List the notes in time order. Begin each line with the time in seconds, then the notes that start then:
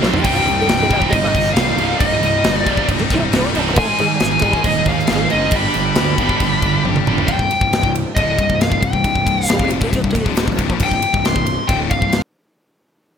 0.01 B1 F2 C3 F3 C4 F4, snare
0.09 C4 F4
0.14 C4 F4, floor tom
0.22 C1 C2 G2 C3 G3 D#4 G5, kick, crash
0.32 G3 D#4
0.40 G3 D#4
0.46 C2 G2 G3 D#4, crash
0.55 G3 D#4
0.62 G3 D#4
0.67 C1 C2 G2 G3 D#4 G5, snare, crash
0.77 G3 D#4
0.85 G3 D#4
0.91 C1 C2 G2 C3 G3 D#4, kick, crash
1.00 G3 D#4, kick
1.08 G3 D#4 D#5
1.12 G1 C2 G2 G3 D#4, kick, crash
1.23 G3 D#4
1.30 G3 D#4
1.35 G1 C2 G2 G3, kick, crash
1.39 D#4
1.46 G3 D#4
1.52 C1 G3 D#4 F5
1.56 C2 G2, snare, crash
1.61 G3 D#4
1.68 G3 D#4
1.75 C1 C2 G2 G3 D#4, crash
1.80 C3 G3 D#4
1.91 G3 D#4
1.99 C1 C2 G2 G3 D#4 D#5, kick, crash
2.07 G3 D#4
2.15 G3 D#4
2.22 C1 C2 G2 G3 D#4, crash
2.31 G3 D#4
2.37 G3 D#4
2.44 G1 C2 G2 G3 D#4, snare, crash
2.53 G3 D#4 D5
2.62 G3 D#4
2.67 C1 C2 G2 C3 G3 D#4, kick, crash
2.76 G3 D#4, kick
2.84 G3 D#4
2.88 C1 C2 G2 D#4, kick, crash
2.93 G3
2.99 G3 D#4
3.06 G3 D#4
3.10 C1 C2 G2, kick, crash
3.14 G3 D#4
3.22 G3 D#4
3.30 C1 C2 G3 D#4, snare, crash
3.35 G2 G3 D#4
3.46 G3 D#4
3.53 C1 C2 G2 G3 D#4, crash
3.57 C3 D#4
3.61 G3
3.68 G3 D#4
3.76 G#1 G#2 D#3 G#3 D#4 G#4 G#5, kick, crash
3.85 D#4 G#4
3.92 D#4 G#4
3.98 G#2 D#3 D#4 G#4, crash
4.07 D#4 G#4
4.15 D#4 G#4
4.20 G#1 G#2 D#3 D#4 G#4 G#5, snare, crash
4.31 D#4 G#4
4.38 D#4 G#4, crash
4.42 G#1 G#2 D#3 G#3 D#4 G#4, kick
4.53 D#4 G#4, kick
4.61 D#1 D#4 G#4 D#5, kick, crash
4.66 G#2 D#3 D#4 G#4
4.77 D#4 G#4
4.83 D#2 D#4 G#4, kick, crash
4.88 G#2 D#3 F5
4.92 D#4 G#4
4.99 D#4 G#4
5.07 G#1 G#2 D#3 D#4 G#4, snare, crash
5.15 D#4 G#4
5.23 D#4 G#4
5.30 F#1 G#2 D#3 G#3 D#4 G#4 D#5, crash
5.38 D#4 G#4
5.45 D#4 G#4
5.51 G1 G2 D3 G3 D4 G4, kick, crash
5.56 B5
5.60 D4 G4
5.69 D4 G4
5.74 G1 G2 D3 D4 G4, crash
5.84 D4 G4
5.92 D4 G4, crash
5.96 D2 G2 D3 D4 G4, snare
6.06 D4 G4
6.14 D4 G4, kick, crash
6.19 G1 G2 D3 G3 D4
6.23 G4
6.29 D4 G4, kick
6.37 D4 G4, kick, crash
6.41 G1 G2 D3 D4
6.46 G4
6.53 D4 G4
6.59 G1 D4 G4, kick, crash
6.64 G2 D3 D4
6.68 G4
6.76 D4 G4
6.83 G1 G2 D3 D4 G4, high tom
6.91 D4 G4
6.96 D4, mid tom
7.00 G4
7.06 G1 G2 D3 G3 D4 G4, mid tom
7.13 D4 G4
7.18 D4 G4, floor tom
7.27 C1 C2 G2 G5, kick, ride
7.39 C1 C2 G2, kick
7.50 muted picked electric bass stroke, muted distorted electric guitar stroke, ride
7.61 C1 C2 G2, kick
7.71 C1 C2 G2, snare, ride
7.83 C1 C2 G2, kick
7.95 ride
8.15 D1 D2 A2 D3 D#5, kick, ride
8.39 C1 C2 G2, kick, ride
8.49 C1 C2 G2, kick
8.61 F5, snare, ride
8.69 C1 C2 G2, kick
8.81 C1 C2 G2 G5, kick, ride
8.93 C1 C2 G2, kick
9.04 C1 C2 G2, kick, ride
9.15 C1 C2 G2, kick
9.26 C1 C2 G2, kick, ride
9.43 F5
9.48 C1 C2 G2, snare, ride
9.59 F1 F2 C3 F3, kick
9.70 ride
9.82 C1 C2 G2, kick
9.93 C1 C2 G2, kick, ride
10.04 C1 C2 G2, kick
10.14 C1 C2 G2, kick, ride
10.24 D1 D2 A2 D3, kick
10.37 snare, ride
10.47 C1 C2 G2, kick
10.57 C1 C2 G2, kick, ride
10.69 A#1 A#2 F3, kick
10.79 C1 C2 G2, kick, crash
10.83 G5
10.91 C1 C2 G2, kick
11.02 muted picked electric bass stroke, muted distorted electric guitar stroke, ride
11.13 C1 C2 G2, kick
11.24 C1 C2 G2 C6, snare, ride
11.35 C1 C2 G2, kick
11.47 ride
11.68 D1 D2 A2 D3 G5, kick, ride
11.90 C1 C2 G2 F5, kick, ride
12.01 C1 C2 G2, kick
12.12 snare, ride